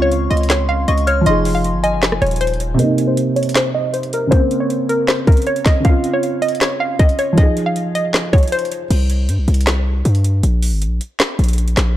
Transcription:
Already playing: 808-style bass C#2, felt piano C#3 C4 F4, synth bell C#6
0.02 synth pluck C#5
0.12 closed hi-hat
0.30 808-style bass C#2, synth pluck D#5, synth bell C6, closed hi-hat
0.37 closed hi-hat
0.43 closed hi-hat
0.50 synth pluck C#5, snare, clap, closed hi-hat
0.69 synth pluck F5
0.88 808-style bass C#2, synth pluck D#5, synth bell C#6, closed hi-hat
0.98 closed hi-hat
1.07 synth pluck C#5, synth bell F6, closed hi-hat
1.21 felt piano F3
1.26 808-style bass F1, felt piano D#4, synth pluck D#5, synth bell C6, closed hi-hat
1.30 felt piano G#4
1.45 open hi-hat
1.55 synth pluck F5
1.64 closed hi-hat
1.74 808-style bass G1
1.83 synth pluck D#5, synth bell G#5, closed hi-hat
1.98 808-style bass F1
2.03 snare, clap
2.12 cross-stick
2.22 808-style bass D#1, synth pluck C#5, closed hi-hat
2.26 closed hi-hat
2.31 closed hi-hat
2.36 closed hi-hat
2.41 synth pluck C5, closed hi-hat
2.47 closed hi-hat
2.54 closed hi-hat
2.60 closed hi-hat
2.74 felt piano C3
2.79 felt piano A#3, synth pluck D#5, closed hi-hat
2.84 felt piano D#4
2.98 closed hi-hat
3.07 synth pluck C5
3.17 closed hi-hat
3.36 synth pluck C#5, closed hi-hat
3.43 closed hi-hat
3.49 closed hi-hat
3.55 synth pluck C5, snare, clap, closed hi-hat
3.75 synth pluck D#5
3.94 synth pluck C5, closed hi-hat
4.03 closed hi-hat
4.13 synth pluck A#4, closed hi-hat
4.27 felt piano C#3, synth pluck C5
4.32 felt piano A#3, kick, closed hi-hat
4.36 felt piano C4
4.51 closed hi-hat
4.60 synth pluck C#5
4.70 closed hi-hat
4.89 synth pluck A#4, closed hi-hat
5.08 synth pluck C5, snare, clap
5.27 synth pluck A#4, kick, closed hi-hat
5.32 closed hi-hat
5.37 closed hi-hat
5.42 closed hi-hat
5.47 synth pluck C#5, closed hi-hat
5.56 closed hi-hat
5.66 synth pluck D#5, kick, snare, clap, closed hi-hat
5.80 felt piano C#3
5.85 felt piano C4, synth pluck F5, kick, closed hi-hat
5.89 felt piano F4
6.04 closed hi-hat
6.13 synth pluck C#5
6.23 closed hi-hat
6.42 synth pluck D#5, closed hi-hat
6.48 closed hi-hat
6.55 closed hi-hat
6.61 synth pluck C#5, snare, clap, closed hi-hat
6.80 synth pluck F5
6.99 synth pluck D#5, kick, closed hi-hat
7.09 closed hi-hat
7.19 synth pluck C#5, closed hi-hat
7.33 felt piano F3
7.37 felt piano D#4, synth pluck D#5, kick, closed hi-hat
7.42 felt piano G#4
7.57 closed hi-hat
7.66 synth pluck F5
7.76 closed hi-hat
7.95 synth pluck D#5, closed hi-hat
8.14 snare, clap
8.33 synth pluck C#5, kick, closed hi-hat
8.38 closed hi-hat
8.43 closed hi-hat
8.48 closed hi-hat
8.52 synth pluck C5, closed hi-hat
8.59 closed hi-hat
8.65 closed hi-hat
8.72 closed hi-hat
8.90 808-style bass C2, closed hi-hat, crash
9.10 closed hi-hat
9.29 808-style bass G2, closed hi-hat
9.38 808-style bass C2
9.48 808-style bass C2, closed hi-hat
9.54 closed hi-hat
9.61 closed hi-hat
9.67 snare, clap, closed hi-hat
10.05 808-style bass G2, closed hi-hat
10.15 closed hi-hat
10.24 closed hi-hat
10.43 808-style bass A#1, closed hi-hat
10.63 open hi-hat
10.72 808-style bass G#1
10.82 closed hi-hat
10.86 808-style bass A#1
11.01 closed hi-hat
11.20 snare, clap
11.39 808-style bass A#1, closed hi-hat
11.44 closed hi-hat
11.48 closed hi-hat
11.53 closed hi-hat
11.58 closed hi-hat
11.68 closed hi-hat
11.77 808-style bass A#1, snare, clap, closed hi-hat

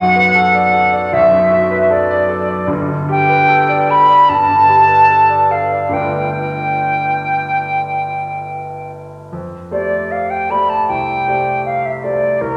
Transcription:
Already playing: grand piano B1 F#2 F#4, flute F#5
0.16 grand piano B4
0.35 grand piano A4
0.54 grand piano D5
0.74 grand piano A4
0.93 grand piano D5
1.13 grand piano B1, flute E5
1.32 grand piano F#2
1.51 grand piano F#4
1.71 grand piano B4
1.90 grand piano A4, flute D5
2.11 grand piano D5
2.29 grand piano A4
2.49 grand piano D5
2.67 grand piano G1 G2
2.88 grand piano D3
3.09 grand piano G4, flute G5
3.29 grand piano B4
3.48 grand piano A4
3.69 grand piano D5
3.88 grand piano A4, flute B5
4.09 grand piano D5
4.28 grand piano G2, flute A5
4.48 grand piano D3
4.69 grand piano G4
4.88 grand piano B4
5.09 grand piano A4
5.30 grand piano D5
5.50 grand piano A4, flute F5
5.72 grand piano D5
5.89 grand piano G2 A3 F4 B4, flute G5
5.93 grand piano G1 D5
9.32 grand piano F2
9.71 grand piano A3 G4 C5 D5, flute D5
10.11 flute F5
10.30 flute G5
10.50 grand piano A3 G4 C5 D5, flute B5
10.69 flute A5
10.87 grand piano C2, flute G5
11.27 grand piano A3 G4 C5 D5
11.65 flute F5
11.85 flute E5
12.03 grand piano A3 G4 C5 D5, flute D5
12.41 grand piano C2, flute A#4

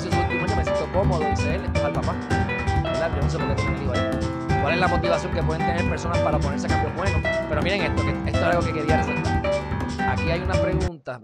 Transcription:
Already playing: steel-string acoustic guitar E4
0.02 shekere
0.11 grand piano G1, steel-string acoustic guitar G2 G4, clean electric guitar G4, high conga, low conga, shekere
0.22 low conga
0.30 steel-string acoustic guitar B3, clean electric guitar B4
0.38 grand piano E2, low conga, shekere
0.47 steel-string acoustic guitar D3, clean electric guitar G4, shekere
0.58 high conga, low conga
0.66 grand piano D2, steel-string acoustic guitar D4, clean electric guitar D5, shekere
0.75 shekere
0.84 steel-string acoustic guitar G2
0.94 grand piano D2, low conga
1.03 steel-string acoustic guitar B3, high conga
1.12 low conga, shekere
1.21 steel-string acoustic guitar G2 G4, grand piano G2, clean electric guitar G4, shekere
1.32 low conga
1.39 steel-string acoustic guitar B3, clean electric guitar B4, shekere
1.49 grand piano G1, high conga
1.58 steel-string acoustic guitar D3
1.67 low conga
1.75 grand piano E2, steel-string acoustic guitar D4, clean electric guitar D5, shekere
1.94 steel-string acoustic guitar G2, high conga
2.03 grand piano F#1, low conga, shekere
2.12 steel-string acoustic guitar B3, low conga
2.21 shekere
2.30 grand piano E1, steel-string acoustic guitar E2 G4, clean electric guitar G4, high conga, shekere
2.40 low conga, shekere
2.49 steel-string acoustic guitar G3, clean electric guitar B4
2.58 grand piano D2, low conga, shekere
2.67 steel-string acoustic guitar E3, clean electric guitar G4, low conga, shekere
2.76 high conga, low conga, shekere
2.85 grand piano B1, steel-string acoustic guitar B3, clean electric guitar E5
2.94 low conga, shekere
3.04 steel-string acoustic guitar B2, low conga
3.13 grand piano B1, low conga
3.22 steel-string acoustic guitar G3, high conga, shekere
3.31 shekere
3.39 grand piano C2, steel-string acoustic guitar C3 E4, clean electric guitar A4
3.50 low conga
3.58 steel-string acoustic guitar A3, clean electric guitar C5, shekere
3.67 grand piano C2, high conga, low conga
3.77 steel-string acoustic guitar E3, low conga, shekere
3.85 low conga, shekere
3.94 grand piano A2, steel-string acoustic guitar C4, clean electric guitar E5, shekere
4.03 low conga
4.12 muted steel-string acoustic guitar stroke, high conga
4.21 grand piano C3, low conga, shekere
4.33 steel-string acoustic guitar A3
4.40 shekere
4.49 grand piano G1, steel-string acoustic guitar G2 G4, clean electric guitar G4, high conga, low conga, shekere
4.59 low conga
4.68 steel-string acoustic guitar B3, clean electric guitar B4
4.77 grand piano E2, low conga, shekere
4.86 steel-string acoustic guitar D3, clean electric guitar G4, shekere
4.95 high conga, low conga
5.04 grand piano D2, steel-string acoustic guitar D4, clean electric guitar D5, low conga, shekere
5.13 shekere
5.23 steel-string acoustic guitar G2
5.32 grand piano D2, low conga
5.41 steel-string acoustic guitar B3, high conga
5.50 low conga, shekere
5.59 steel-string acoustic guitar G2 G4, grand piano G2, clean electric guitar G4, shekere
5.68 low conga
5.78 steel-string acoustic guitar B3, clean electric guitar B4, shekere
5.86 grand piano G1, high conga
5.97 steel-string acoustic guitar D3
6.05 low conga
6.14 grand piano E2, steel-string acoustic guitar D4, clean electric guitar D5, shekere
6.33 steel-string acoustic guitar G2, high conga
6.42 grand piano G2, low conga, shekere
6.52 steel-string acoustic guitar B3, low conga
6.61 shekere
6.68 grand piano E1, steel-string acoustic guitar E2, clean electric guitar G4, muted steel-string acoustic guitar stroke, high conga, low conga, shekere
6.79 low conga
6.87 steel-string acoustic guitar G3, muted clean electric guitar stroke
6.97 grand piano D2, low conga, shekere
7.06 steel-string acoustic guitar E3, clean electric guitar B4, shekere
7.16 high conga, low conga
7.23 grand piano B1, steel-string acoustic guitar G2, clean electric guitar E5, low conga, shekere
7.33 shekere
7.42 steel-string acoustic guitar A2
7.53 grand piano G2, low conga
7.60 steel-string acoustic guitar B2, high conga
7.69 low conga, shekere
7.78 grand piano C2, steel-string acoustic guitar C3 E4, clean electric guitar A4, shekere
7.88 low conga
7.97 steel-string acoustic guitar A3, clean electric guitar C5, shekere
8.06 grand piano C2, high conga
8.14 steel-string acoustic guitar E3
8.24 low conga
8.33 grand piano A2, steel-string acoustic guitar C4, clean electric guitar E5, shekere
8.52 steel-string acoustic guitar G2, high conga
8.61 grand piano C3, low conga, shekere
8.70 steel-string acoustic guitar A3, low conga
8.79 shekere
8.88 grand piano G1, steel-string acoustic guitar G2 D3 B3 D4 G4, clean electric guitar G4, high conga, low conga, shekere
8.98 low conga
9.06 steel-string acoustic guitar B3, clean electric guitar B4
9.16 grand piano E2, low conga, shekere
9.25 steel-string acoustic guitar D3, clean electric guitar G4, shekere
9.35 high conga, low conga
9.44 grand piano D2, steel-string acoustic guitar D4, clean electric guitar D5, low conga, shekere
9.52 shekere
9.61 steel-string acoustic guitar G2
9.71 grand piano D2, low conga
9.80 steel-string acoustic guitar B3, high conga
9.89 low conga, shekere
9.98 steel-string acoustic guitar G2 G4, grand piano G2, clean electric guitar G4
10.08 low conga
10.17 steel-string acoustic guitar B3, clean electric guitar B4, shekere
10.27 grand piano G1, high conga
10.35 steel-string acoustic guitar D3
10.45 low conga
10.53 grand piano E2, steel-string acoustic guitar A2, clean electric guitar D5, shekere
10.72 steel-string acoustic guitar G2, high conga
10.81 grand piano F#1, low conga, shekere

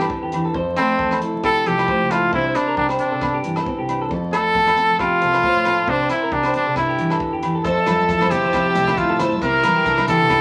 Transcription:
Already playing: steel-string acoustic guitar G2 E3 C4 D4 G4
0.00 clean electric guitar A4, low agogo
0.10 steel-string acoustic guitar D3, kick
0.22 fingered electric bass E2, clean electric guitar G4
0.32 steel-string acoustic guitar E3, closed hi-hat, low agogo
0.45 clean electric guitar A4
0.54 fingered electric bass F2, steel-string acoustic guitar F2 A4, clean electric guitar C5, kick
0.76 steel-string acoustic guitar A3, trumpet C4, clean electric guitar A4, cross-stick, closed hi-hat, low agogo
0.99 fingered electric bass E2, steel-string acoustic guitar A4, clean electric guitar A4, kick
1.11 cross-stick, low agogo
1.22 steel-string acoustic guitar E4, clean electric guitar A4, closed hi-hat
1.34 fingered electric bass F3
1.43 steel-string acoustic guitar C3, clean electric guitar G4, trumpet A4, kick, cross-stick, low agogo
1.66 fingered electric bass C2, steel-string acoustic guitar F3, trumpet G4, clean electric guitar A4, closed hi-hat
1.78 cross-stick, low agogo
1.88 steel-string acoustic guitar A3, clean electric guitar C5, kick
2.01 fingered electric bass C#2
2.11 trumpet F4, clean electric guitar A4, cross-stick, closed hi-hat, low agogo
2.33 fingered electric bass C2, steel-string acoustic guitar C3 D4, trumpet E4, clean electric guitar C5, kick
2.46 clean electric guitar C5
2.55 steel-string acoustic guitar C4, trumpet D4, cross-stick, closed hi-hat, low agogo
2.67 clean electric guitar A#4
2.77 fingered electric bass C2, trumpet D4, steel-string acoustic guitar G4, kick
2.89 clean electric guitar C5, cross-stick, low agogo
2.99 trumpet D4, steel-string acoustic guitar D4, closed hi-hat
3.12 fingered electric bass C3, clean electric guitar A4
3.21 steel-string acoustic guitar G2, kick, cross-stick, low agogo
3.34 clean electric guitar G4
3.44 fingered electric bass G2, steel-string acoustic guitar E3, closed hi-hat
3.56 clean electric guitar A4, cross-stick, low agogo
3.66 steel-string acoustic guitar C4, kick
3.79 fingered electric bass C2, clean electric guitar G4
3.89 steel-string acoustic guitar D4, closed hi-hat, low agogo
4.02 clean electric guitar A4
4.11 steel-string acoustic guitar F2 A4, fingered electric bass F2, muted clean electric guitar stroke, kick
4.33 steel-string acoustic guitar A3, trumpet A4, clean electric guitar A4, cross-stick, closed hi-hat, low agogo
4.55 fingered electric bass E2, steel-string acoustic guitar C4, clean electric guitar A4, kick
4.67 cross-stick, low agogo
4.77 steel-string acoustic guitar C4, clean electric guitar A4, closed hi-hat
4.90 fingered electric bass F3
4.99 steel-string acoustic guitar C3, trumpet F4, clean electric guitar G4, kick, cross-stick, low agogo
5.21 fingered electric bass C2, steel-string acoustic guitar F3, clean electric guitar A4, closed hi-hat
5.33 cross-stick, low agogo
5.43 steel-string acoustic guitar A2, clean electric guitar C5, kick
5.56 fingered electric bass A2
5.65 steel-string acoustic guitar A#2, clean electric guitar A4, cross-stick, closed hi-hat, low agogo
5.87 fingered electric bass C2, steel-string acoustic guitar C3 G4, trumpet D4, clean electric guitar C5, kick
6.00 clean electric guitar C5
6.09 trumpet E4, muted steel-string acoustic guitar stroke, cross-stick, closed hi-hat, low agogo
6.23 clean electric guitar A#4
6.32 fingered electric bass C2, trumpet D4, steel-string acoustic guitar G4, kick
6.43 clean electric guitar C5, cross-stick, low agogo
6.54 steel-string acoustic guitar D4, trumpet D4, closed hi-hat
6.66 fingered electric bass C3, clean electric guitar A4
6.76 steel-string acoustic guitar G2, trumpet E4, kick, cross-stick, low agogo
6.89 clean electric guitar G4
6.98 fingered electric bass G2, steel-string acoustic guitar E3, closed hi-hat
7.10 clean electric guitar A4, cross-stick, low agogo
7.20 steel-string acoustic guitar D3, kick
7.32 fingered electric bass E2, clean electric guitar G4
7.43 steel-string acoustic guitar E3, closed hi-hat, low agogo
7.55 clean electric guitar A4
7.64 fingered electric bass F2, steel-string acoustic guitar F2, trumpet A4, clean electric guitar C5, transistor combo organ E5 A5 E6, kick, maracas
7.86 steel-string acoustic guitar F3, clean electric guitar A4, cross-stick, closed hi-hat, high conga, low agogo, maracas
7.99 maracas
8.09 fingered electric bass E2, steel-string acoustic guitar E4, clean electric guitar A4, kick, maracas
8.21 clean electric guitar C5, cross-stick, high conga, low agogo
8.31 steel-string acoustic guitar F3, trumpet G4, closed hi-hat, low conga, maracas
8.43 fingered electric bass F3, clean electric guitar C5, maracas
8.53 steel-string acoustic guitar C3, kick, cross-stick, low agogo, maracas
8.66 clean electric guitar G4
8.75 fingered electric bass C2, steel-string acoustic guitar A3, closed hi-hat, high conga, maracas
8.87 cross-stick, low conga, low agogo, maracas
8.97 steel-string acoustic guitar E4, trumpet F4, kick, maracas
9.10 fingered electric bass A2, clean electric guitar A4
9.19 steel-string acoustic guitar E4, clean electric guitar C5, cross-stick, closed hi-hat, low conga, low agogo, maracas
9.32 high conga
9.42 fingered electric bass C2, steel-string acoustic guitar C3, trumpet A#4, transistor combo organ E5 C6 D6, kick, maracas
9.63 steel-string acoustic guitar E3, clean electric guitar A#4, cross-stick, closed hi-hat, high conga, low agogo, maracas
9.76 clean electric guitar G4
9.86 fingered electric bass C2, steel-string acoustic guitar D4, clean electric guitar A4, kick, maracas
9.98 cross-stick, high conga, low agogo
10.07 steel-string acoustic guitar E3, clean electric guitar G4, trumpet A4, closed hi-hat, low conga, maracas
10.20 fingered electric bass C3, maracas
10.30 steel-string acoustic guitar G2, clean electric guitar G4, kick, cross-stick, low agogo, maracas

